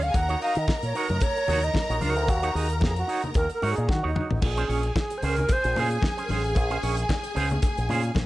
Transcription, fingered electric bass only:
0.03 0.12 D2 medium
0.14 0.35 D#2 loud
0.57 0.65 D#3 loud
0.83 0.92 A#2 medium
1.10 1.19 F#2 medium
1.48 1.69 D#2 medium
1.90 1.99 A#1 medium
2.01 2.16 C#2 loud
2.16 2.28 D2 medium
2.28 2.49 D#2 loud
2.55 2.82 D#2 loud
2.82 3.02 F2 loud
3.35 3.47 D#2 loud
3.63 3.74 G#2 medium
3.78 3.87 A#2 loud
3.89 4.00 D#3 loud
4.04 4.13 D#2 medium
4.31 4.40 A1 loud
4.43 4.63 A#1 loud
4.69 4.89 A#1 loud
5.23 5.43 C#2 loud
5.65 5.73 A#1 loud
5.76 5.96 A#2 loud
6.30 6.56 A1 medium
6.56 6.76 A#1 loud
6.83 7.03 A#1 loud
7.36 7.57 C#2 loud
7.78 7.87 A#1 loud
7.90 8.10 A#2 loud
8.16 8.25 A#1 loud

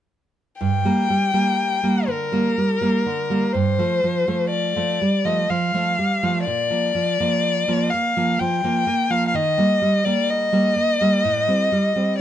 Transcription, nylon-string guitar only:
0.61 0.85 G2 soft
0.85 1.08 G3 soft
0.85 1.08 A#3 soft
1.10 1.32 G3 soft
1.34 1.80 G3 soft
1.34 1.80 A#3 soft
1.83 2.06 G3 soft
1.83 2.06 A#3 soft
2.08 2.47 D3 soft
2.32 2.54 G3 soft
2.32 2.55 A#3 soft
2.58 2.80 G3 soft
2.81 3.03 G3 soft
2.81 3.04 A#3 soft
3.06 3.45 D3 soft
3.30 3.52 G3 soft
3.30 3.53 A#3 soft
3.54 3.78 G2 soft
3.79 4.01 F3 soft
3.79 4.01 A3 soft
4.03 4.27 F3 soft
4.28 4.73 F3 soft
4.28 4.73 A3 soft
4.76 4.99 F3 soft
4.76 4.99 A3 soft
5.01 5.41 G3 soft
5.25 5.47 F3 soft
5.25 5.48 A3 soft
5.50 5.73 F3 soft
5.74 5.96 F3 soft
5.74 5.96 A3 soft
5.99 6.37 G3 soft
6.23 6.44 F3 soft
6.23 6.44 A3 soft
6.47 6.70 A#2 soft
6.70 6.92 F3 soft
6.70 6.92 A#3 soft
6.95 7.19 F3 soft
7.20 7.64 F3 soft
7.20 7.64 A#3 soft
7.68 7.90 F3 soft
7.68 7.90 A#3 soft
7.94 8.16 A#3 soft
8.17 8.38 F3 soft
8.17 8.38 A#3 soft
8.41 8.63 F3 soft
8.64 8.85 F3 soft
8.64 8.86 A#3 soft
8.87 9.09 A#3 soft
9.10 9.32 F3 soft
9.10 9.32 A#3 soft
9.34 9.58 D#3 soft
9.58 9.79 G3 soft
9.58 9.80 A#3 soft
9.81 10.04 G3 soft
10.06 10.49 G3 soft
10.06 10.49 A#3 soft
10.52 10.74 G3 soft
10.52 10.74 A#3 soft
10.76 11.00 A#3 soft
11.01 11.22 G3 soft
11.01 11.22 A#3 soft
11.24 11.47 A2 soft
11.48 11.69 G3 soft
11.48 11.70 C4 soft
11.72 11.95 G3 soft
11.96 12.17 G3 soft
11.96 12.17 C4 soft

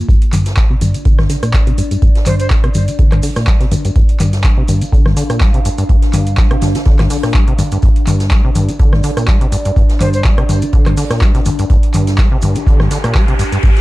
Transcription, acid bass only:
0.09 0.16 G2 medium
0.33 0.59 G2 medium
0.57 0.68 G3 medium
0.70 0.76 C3 medium
0.81 0.96 G2 medium
0.94 0.98 F3 medium
1.05 1.20 D3 medium
1.19 1.28 G2 loud
1.30 1.37 D3 medium
1.43 1.55 A#2 medium
1.54 1.65 G3 medium
1.67 1.73 C3 medium
1.78 1.82 G2 medium
1.91 1.97 G2 medium
2.02 2.09 G2 medium
2.26 2.52 G2 medium
2.51 2.61 G3 medium
2.64 2.70 C3 medium
2.75 2.89 G2 medium
2.88 2.92 F3 medium
2.99 3.14 D3 medium
3.12 3.21 G2 loud
3.23 3.30 D3 medium
3.36 3.49 A#2 medium
3.47 3.58 G3 medium
3.60 3.67 C3 medium
3.72 3.76 G2 medium
3.85 3.91 G2 medium
3.96 4.03 G2 medium
4.20 4.46 G2 medium
4.44 4.55 G3 medium
4.57 4.63 C3 medium
4.68 4.83 G2 medium
4.82 4.85 F3 medium
4.93 5.07 D3 medium
5.06 5.15 G2 loud
5.17 5.24 D3 medium
5.30 5.42 A#2 medium
5.41 5.52 G3 medium
5.54 5.60 C3 medium
5.65 5.69 G2 medium
5.78 5.84 G2 medium
5.89 5.97 G2 medium
6.14 6.39 G2 medium
6.38 6.49 G3 medium
6.51 6.57 C3 medium
6.62 6.77 G2 medium
6.75 6.79 F3 medium
6.86 7.01 D3 medium
6.99 7.08 G2 loud
7.10 7.18 D3 medium
7.23 7.36 A#2 medium
7.34 7.45 G3 medium
7.48 7.54 C3 medium
7.59 7.63 G2 medium
7.72 7.78 G2 medium
7.83 7.90 G2 medium
8.07 8.33 G2 medium
8.31 8.42 G3 medium
8.44 8.50 C3 medium
8.55 8.70 G2 medium
8.69 8.72 F3 medium
8.80 8.94 D3 medium
8.93 9.02 G2 loud
9.04 9.11 D3 medium
9.17 9.30 A#2 medium
9.28 9.39 G3 medium
9.41 9.47 C3 medium
9.52 9.57 G2 medium
9.65 9.71 G2 medium
9.76 9.84 G2 medium
10.01 10.26 G2 medium
10.25 10.36 G3 medium
10.38 10.44 C3 medium
10.49 10.64 G2 medium
10.62 10.66 F3 medium
10.73 10.88 D3 medium
10.86 10.95 G2 loud
10.97 11.05 D3 medium
11.11 11.23 A#2 medium
11.22 11.32 G3 medium
11.35 11.41 C3 medium
11.46 11.50 G2 medium
11.59 11.65 G2 medium
11.70 11.77 G2 medium
11.94 12.20 G2 medium
12.18 12.29 G3 medium
12.32 12.38 C3 medium
12.43 12.57 G2 medium
12.56 12.59 F3 medium
12.67 12.81 D3 medium
12.80 12.89 G2 loud
12.91 12.98 D3 medium
13.04 13.17 A#2 medium
13.15 13.26 G3 medium
13.28 13.34 C3 medium
13.39 13.44 G2 medium
13.52 13.59 G2 medium
13.64 13.71 G2 medium

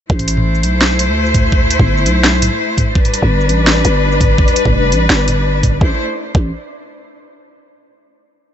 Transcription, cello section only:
0.10 2.93 A3 medium
0.10 2.93 E4 medium
0.10 2.93 C5 medium
2.95 5.78 G3 medium
2.95 5.78 D4 medium
2.95 5.78 B4 medium
5.81 5.98 A3 medium
5.81 5.98 E4 medium
5.81 5.98 C5 medium

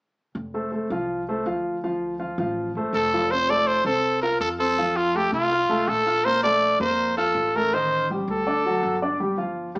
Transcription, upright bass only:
0.35 0.86 F1 medium
0.90 1.42 C2 medium
1.46 2.32 D2 medium
2.38 2.72 A1 medium
2.75 2.92 G1 medium
2.93 3.79 F1 medium
3.85 4.36 C2 medium
4.40 5.27 F2 medium
5.32 5.67 C2 medium
5.70 5.87 C2 medium
5.88 6.74 A#1 medium
6.80 7.31 F2 medium
7.35 8.22 A1 medium
8.28 8.79 D2 medium
8.83 9.69 G1 medium
9.75 9.79 D2 medium

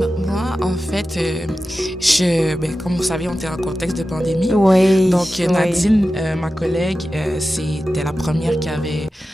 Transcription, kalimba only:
0.00 0.17 A#4 medium
0.28 0.47 A#3 medium
0.59 0.77 F#4 medium
0.89 1.07 D#4 medium
1.19 1.37 F#4 medium
1.49 1.67 D#4 medium
1.79 1.97 F#4 medium
2.09 2.27 D#4 medium
2.39 2.57 F#4 medium
2.69 2.87 B3 medium
2.99 3.17 F#4 medium
3.29 3.47 B3 medium
3.59 3.77 F#4 medium
3.89 4.08 B3 medium
4.20 4.39 B4 medium
4.51 4.69 B3 medium
4.81 5.00 F#4 medium
5.12 5.30 D#4 medium
5.43 5.61 F#4 medium
5.73 5.92 D#4 medium
6.03 6.22 F#4 medium
6.34 6.53 D#4 medium
6.65 6.84 F#4 medium
6.95 7.14 A#3 medium
7.25 7.44 F#4 medium
7.57 7.75 A#3 medium
7.87 8.05 F#4 medium
8.17 8.35 A#3 medium
8.47 8.66 A#4 medium
8.78 8.96 A#3 medium

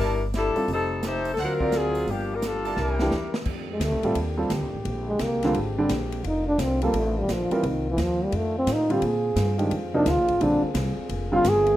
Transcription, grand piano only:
0.56 0.67 G3 medium
0.56 0.67 C4 medium
0.56 0.67 F4 medium
0.56 0.67 A4 medium
1.60 2.05 C4 medium
1.60 2.05 F4 medium
1.60 2.05 A#4 medium
1.60 2.05 D5 medium
3.01 3.11 E3 medium
3.01 3.11 A3 medium
3.01 3.12 D4 medium
3.01 3.12 G4 medium
4.04 4.15 G3 medium
4.04 4.15 C4 medium
4.04 4.15 F4 medium
4.04 4.15 A4 medium
4.37 4.49 G3 medium
4.37 4.49 C4 medium
4.37 4.49 F4 medium
4.37 4.49 A4 medium
5.44 5.55 D3 medium
5.44 5.54 G3 medium
5.44 5.55 C4 medium
5.44 5.55 F4 medium
5.78 5.89 D3 medium
5.78 5.89 G3 medium
5.78 5.89 C4 medium
5.78 5.89 D4 medium
6.83 6.93 G3 medium
6.83 6.93 C4 medium
6.83 6.94 F4 medium
6.83 6.94 A4 medium
7.51 7.62 G3 medium
7.51 7.62 C4 medium
7.51 7.62 F4 medium
7.51 7.63 A#4 medium
8.90 9.01 D3 medium
8.90 9.01 G3 medium
8.90 9.01 C4 medium
8.90 9.01 F4 medium
9.58 9.70 D#3 medium
9.58 9.70 G#3 medium
9.58 9.70 D4 medium
9.58 9.70 G4 medium
9.94 10.05 C3 medium
9.94 10.05 F3 medium
9.94 10.05 A#3 medium
9.94 10.05 D#4 medium
10.41 10.62 D3 medium
10.41 10.61 G3 medium
10.41 10.62 C4 medium
10.41 10.61 F4 medium
11.32 11.43 D3 medium
11.32 11.43 G3 medium
11.32 11.44 C4 medium
11.32 11.44 F4 medium

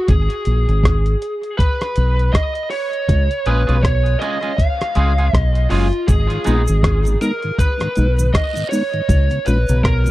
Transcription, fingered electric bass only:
0.09 0.28 G#1 loud
0.47 0.65 A#1 medium
0.69 1.14 G#1 loud
1.97 2.29 B1 medium
3.09 3.28 C#2 loud
3.46 3.65 A#1 medium
3.69 4.15 B1 medium
4.97 5.29 C#2 medium
5.34 5.66 B1 medium
5.71 5.90 F#1 medium
6.09 6.28 G#1 loud
6.47 6.66 A#1 medium
6.69 7.15 G#1 loud
7.98 8.30 B1 medium
9.09 9.28 C#2 loud
9.47 9.66 A#1 medium
9.69 10.11 B1 medium

